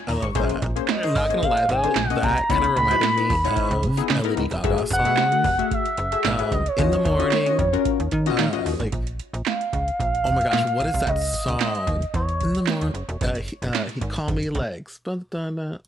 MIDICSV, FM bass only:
0, 0, Header, 1, 2, 480
1, 0, Start_track
1, 0, Key_signature, -5, "minor"
1, 0, Tempo, 535714
1, 316, Time_signature, 4, 2, 24, 8
1, 13111, End_track
2, 0, Start_track
2, 0, Title_t, "FM bass"
2, 0, Program_c, 0, 39
2, 77, Note_on_c, 0, 39, 84
2, 164, Note_off_c, 0, 39, 0
2, 200, Note_on_c, 0, 32, 90
2, 278, Note_off_c, 0, 32, 0
2, 315, Note_on_c, 0, 34, 99
2, 480, Note_off_c, 0, 34, 0
2, 557, Note_on_c, 0, 34, 106
2, 722, Note_off_c, 0, 34, 0
2, 1036, Note_on_c, 0, 32, 102
2, 1201, Note_off_c, 0, 32, 0
2, 1513, Note_on_c, 0, 32, 97
2, 1679, Note_off_c, 0, 32, 0
2, 1754, Note_on_c, 0, 34, 98
2, 1920, Note_off_c, 0, 34, 0
2, 1994, Note_on_c, 0, 36, 89
2, 2160, Note_off_c, 0, 36, 0
2, 2236, Note_on_c, 0, 37, 106
2, 2401, Note_off_c, 0, 37, 0
2, 2475, Note_on_c, 0, 37, 104
2, 2641, Note_off_c, 0, 37, 0
2, 2956, Note_on_c, 0, 39, 94
2, 3121, Note_off_c, 0, 39, 0
2, 3322, Note_on_c, 0, 37, 101
2, 3437, Note_on_c, 0, 49, 112
2, 3450, Note_off_c, 0, 37, 0
2, 3601, Note_off_c, 0, 49, 0
2, 3675, Note_on_c, 0, 49, 104
2, 3763, Note_off_c, 0, 49, 0
2, 3916, Note_on_c, 0, 37, 87
2, 4003, Note_off_c, 0, 37, 0
2, 4040, Note_on_c, 0, 28, 88
2, 4119, Note_off_c, 0, 28, 0
2, 4155, Note_on_c, 0, 30, 108
2, 4320, Note_off_c, 0, 30, 0
2, 4395, Note_on_c, 0, 30, 110
2, 4560, Note_off_c, 0, 30, 0
2, 4876, Note_on_c, 0, 29, 107
2, 5041, Note_off_c, 0, 29, 0
2, 5358, Note_on_c, 0, 30, 98
2, 5523, Note_off_c, 0, 30, 0
2, 5597, Note_on_c, 0, 32, 99
2, 5762, Note_off_c, 0, 32, 0
2, 5838, Note_on_c, 0, 37, 87
2, 6002, Note_off_c, 0, 37, 0
2, 6079, Note_on_c, 0, 39, 109
2, 6243, Note_off_c, 0, 39, 0
2, 6317, Note_on_c, 0, 39, 101
2, 6482, Note_off_c, 0, 39, 0
2, 6798, Note_on_c, 0, 41, 101
2, 6962, Note_off_c, 0, 41, 0
2, 7166, Note_on_c, 0, 39, 83
2, 7243, Note_off_c, 0, 39, 0
2, 7276, Note_on_c, 0, 51, 109
2, 7441, Note_off_c, 0, 51, 0
2, 7516, Note_on_c, 0, 51, 105
2, 7603, Note_off_c, 0, 51, 0
2, 7756, Note_on_c, 0, 39, 86
2, 7844, Note_off_c, 0, 39, 0
2, 7882, Note_on_c, 0, 32, 90
2, 7960, Note_off_c, 0, 32, 0
2, 7997, Note_on_c, 0, 34, 86
2, 8249, Note_off_c, 0, 34, 0
2, 8364, Note_on_c, 0, 34, 93
2, 8441, Note_off_c, 0, 34, 0
2, 8718, Note_on_c, 0, 37, 92
2, 8883, Note_off_c, 0, 37, 0
2, 8957, Note_on_c, 0, 34, 94
2, 9198, Note_on_c, 0, 41, 92
2, 9212, Note_off_c, 0, 34, 0
2, 9363, Note_off_c, 0, 41, 0
2, 9435, Note_on_c, 0, 46, 106
2, 9523, Note_off_c, 0, 46, 0
2, 9676, Note_on_c, 0, 34, 84
2, 9764, Note_off_c, 0, 34, 0
2, 9802, Note_on_c, 0, 36, 94
2, 9880, Note_off_c, 0, 36, 0
2, 9918, Note_on_c, 0, 37, 108
2, 10170, Note_off_c, 0, 37, 0
2, 10282, Note_on_c, 0, 37, 88
2, 10360, Note_off_c, 0, 37, 0
2, 10636, Note_on_c, 0, 39, 93
2, 10801, Note_off_c, 0, 39, 0
2, 10876, Note_on_c, 0, 40, 98
2, 11118, Note_on_c, 0, 37, 95
2, 11131, Note_off_c, 0, 40, 0
2, 11282, Note_off_c, 0, 37, 0
2, 11484, Note_on_c, 0, 39, 75
2, 11562, Note_off_c, 0, 39, 0
2, 11594, Note_on_c, 0, 30, 83
2, 11682, Note_off_c, 0, 30, 0
2, 11725, Note_on_c, 0, 28, 103
2, 11802, Note_off_c, 0, 28, 0
2, 11836, Note_on_c, 0, 30, 97
2, 12089, Note_off_c, 0, 30, 0
2, 12204, Note_on_c, 0, 30, 84
2, 12281, Note_off_c, 0, 30, 0
2, 12556, Note_on_c, 0, 32, 96
2, 12721, Note_off_c, 0, 32, 0
2, 12794, Note_on_c, 0, 30, 93
2, 12959, Note_off_c, 0, 30, 0
2, 13038, Note_on_c, 0, 37, 94
2, 13111, Note_off_c, 0, 37, 0
2, 13111, End_track
0, 0, End_of_file